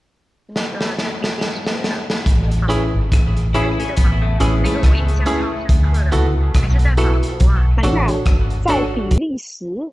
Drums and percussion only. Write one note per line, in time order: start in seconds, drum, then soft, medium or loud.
0.56 snare medium
0.81 snare medium
0.98 snare medium
1.24 snare medium
1.41 snare medium
1.66 snare medium
1.84 snare medium
2.10 snare medium
2.26 kick loud
2.26 closed hi-hat medium
2.51 closed hi-hat soft
2.70 closed hi-hat medium
3.12 kick loud
3.12 cross-stick medium
3.12 closed hi-hat medium
3.37 closed hi-hat soft
3.54 closed hi-hat medium
3.80 closed hi-hat soft
3.97 kick loud
3.97 closed hi-hat loud
4.40 closed hi-hat medium
4.65 closed hi-hat medium
4.83 kick loud
4.83 cross-stick loud
4.83 closed hi-hat medium
5.08 closed hi-hat soft
5.26 closed hi-hat medium
5.69 kick medium
5.69 closed hi-hat medium
5.94 closed hi-hat soft
6.12 closed hi-hat medium
6.54 kick loud
6.54 cross-stick medium
6.54 closed hi-hat medium
6.79 closed hi-hat soft
6.97 closed hi-hat medium
7.23 closed hi-hat soft
7.40 kick loud
7.40 closed hi-hat medium
7.83 closed hi-hat medium
8.08 closed hi-hat medium
8.26 kick loud
8.26 cross-stick loud
8.26 closed hi-hat medium
8.50 closed hi-hat soft
8.68 closed hi-hat medium
9.11 kick loud
9.11 closed hi-hat medium